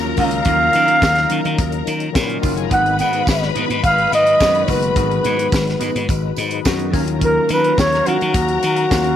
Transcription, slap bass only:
0.00 0.12 D#2 loud
0.18 0.40 C#2 medium
0.46 0.68 D#2 loud
0.75 0.97 D#3 loud
1.02 1.24 D#2 loud
1.31 1.42 D#3 loud
1.45 1.56 D#3 loud
1.59 1.80 D#2 loud
1.87 2.09 D#3 loud
2.15 2.37 A#2 loud
2.44 2.65 F#1 medium
2.71 3.01 G#1 loud
3.00 3.21 G#2 loud
3.28 3.49 G#1 medium
3.56 3.67 G#2 loud
3.70 3.81 G#2 medium
3.84 4.05 G#1 loud
4.12 4.34 G#2 loud
4.41 4.62 F#2 medium
4.68 4.90 F#1 medium
4.96 5.18 G#1 loud
5.25 5.46 G#2 loud
5.52 5.74 G#1 loud
5.81 5.92 G#2 loud
5.95 6.06 G#2 loud
6.09 6.31 G#1 medium
6.37 6.59 G#2 loud
6.66 6.94 F#2 loud
6.94 7.37 D#2 loud
7.50 7.72 D#3 loud
7.78 8.00 D#2 loud
8.08 8.18 D#3 loud
8.22 8.32 D#3 loud
8.35 8.56 D#2 loud
8.64 8.85 D#3 loud
8.91 9.13 D#2 loud

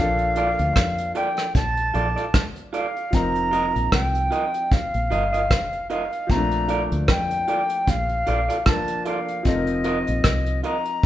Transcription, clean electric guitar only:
0.36 0.48 F4 medium
0.36 0.49 A4 medium
0.36 0.49 D5 medium
1.15 1.27 F4 medium
1.15 1.28 A4 medium
1.15 1.28 D5 medium
1.94 2.06 F4 medium
1.94 2.06 A4 medium
1.94 2.07 D5 medium
2.16 2.25 F4 medium
2.16 2.24 A4 medium
2.16 2.24 D5 medium
2.73 2.85 F4 medium
2.73 2.86 A4 medium
2.73 2.86 D5 medium
3.51 3.64 F4 medium
3.51 3.64 A#4 medium
3.51 3.65 D#5 medium
4.31 4.43 F4 medium
4.31 4.43 A#4 medium
4.31 4.44 D#5 medium
5.10 5.22 F4 medium
5.10 5.23 A#4 medium
5.10 5.23 D#5 medium
5.33 5.41 F4 medium
5.33 5.41 A#4 medium
5.33 5.40 D#5 medium
5.90 6.02 F4 medium
5.90 6.02 A#4 medium
5.90 6.02 D#5 medium
6.68 6.81 F4 medium
6.68 6.81 A4 medium
6.68 6.81 D5 medium
7.48 7.60 F4 medium
7.48 7.60 A4 medium
7.48 7.60 D5 medium
8.27 8.39 F4 medium
8.27 8.39 A4 medium
8.27 8.39 D5 medium
8.49 8.57 F4 soft
8.49 8.57 A4 medium
8.49 8.56 D5 medium
9.05 9.18 F4 medium
9.05 9.18 A4 medium
9.05 9.18 D5 medium
9.84 9.97 F4 medium
9.84 9.97 A#4 medium
9.84 9.97 D#5 medium
10.63 10.76 F4 medium
10.63 10.76 A#4 medium
10.63 10.76 D#5 medium

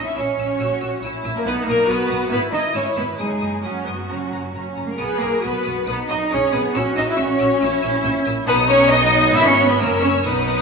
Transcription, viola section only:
0.00 0.60 C#4 medium
0.60 1.04 F#4 medium
1.03 1.46 E4 medium
1.46 1.89 D#4 medium
1.89 2.32 F#4 medium
2.32 3.19 E4 medium
3.19 3.59 D#4 medium
3.63 3.85 C#4 medium
3.86 4.09 B3 medium
4.09 4.53 C#4 medium
4.54 4.98 C#4 medium
4.99 5.40 G#4 medium
5.43 5.87 F#4 medium
5.87 6.30 D#4 medium
6.31 6.75 G#4 medium
6.75 7.62 F#4 medium
7.62 8.46 E4 medium
8.47 8.90 D#4 medium
8.90 9.77 B3 loud
9.78 10.25 C#4 medium
10.25 10.61 D#4 medium

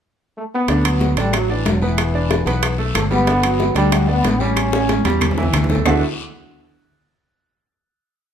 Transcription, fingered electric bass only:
0.68 1.14 D2 medium
1.17 1.62 A1 medium
1.66 2.41 E1 medium
2.46 2.92 B1 medium
2.94 3.70 G1 medium
3.75 4.21 D2 medium
4.24 4.99 A1 medium
5.05 5.50 E2 medium
5.53 5.82 D2 medium
5.86 6.01 D2 medium

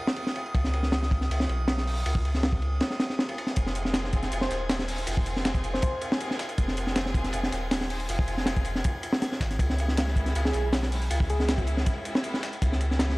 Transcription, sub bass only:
0.55 1.29 C#2 loud
1.30 1.47 C#2 medium
1.49 2.04 B1 medium
2.06 2.81 C#2 loud
3.57 4.31 F1 loud
4.32 4.49 F1 medium
4.51 5.06 D#1 medium
5.07 5.81 F1 loud
6.58 7.32 F1 loud
7.34 7.51 F1 medium
7.53 8.08 D#1 medium
8.09 8.83 F1 loud
9.40 9.58 G#1 medium
9.59 10.34 C#2 loud
10.36 10.53 C#2 medium
10.54 11.10 B1 medium
11.11 11.85 C#2 loud
12.62 13.18 C#2 loud

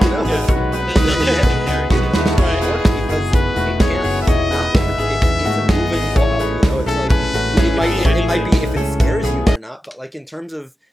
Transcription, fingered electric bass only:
0.00 0.18 B1 medium
0.25 0.45 A1 medium
0.49 0.89 B1 loud
0.96 1.16 C#2 medium
1.19 1.40 D#2 loud
1.43 1.63 B2 loud
1.67 1.87 C#2 medium
1.90 2.11 B1 medium
2.14 2.34 D#2 loud
2.38 2.78 E1 loud
2.85 3.05 G#1 medium
3.09 3.49 F#1 medium
3.56 3.96 E1 medium
4.04 4.24 F#1 medium
4.27 4.67 E1 loud
4.75 4.95 F#1 loud
4.98 5.18 G#1 medium
5.22 5.42 E2 loud
5.46 5.65 G#2 medium
5.69 5.89 F#2 medium
5.92 6.12 G#1 medium
6.16 6.56 A1 loud
6.63 6.83 C#2 medium
6.86 7.27 B1 loud
7.34 7.74 A1 medium
7.81 8.01 G#1 medium
8.05 8.45 A1 loud
8.52 8.72 B1 loud
8.76 9.01 C#2 loud
9.00 9.20 A2 loud
9.23 9.43 B1 medium
9.47 9.56 A1 medium

